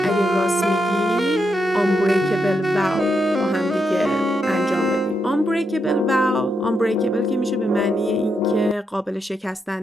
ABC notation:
X:1
M:4/4
L:1/16
Q:1/4=83
K:Abmix
V:1 name="Tine electric piano"
[G,FAB]2 z [G,FAB]4- [G,FAB] z2 [G,FAB]2 [=D,^C=E^F]3 z | [A,EFGBc]4 z2 [A,EFGBe]3 z [A,EFGBc]4 z2 | [A,EFGBc]4 z2 [A,EFGBc]3 z [A,EFGBde]3 z [A,EFGBc] z |]
V:2 name="Tenor saxophone"
F3 F3 B A G3 G3 ^F =E | E2 C D E2 D2 C4 z4 | z16 |]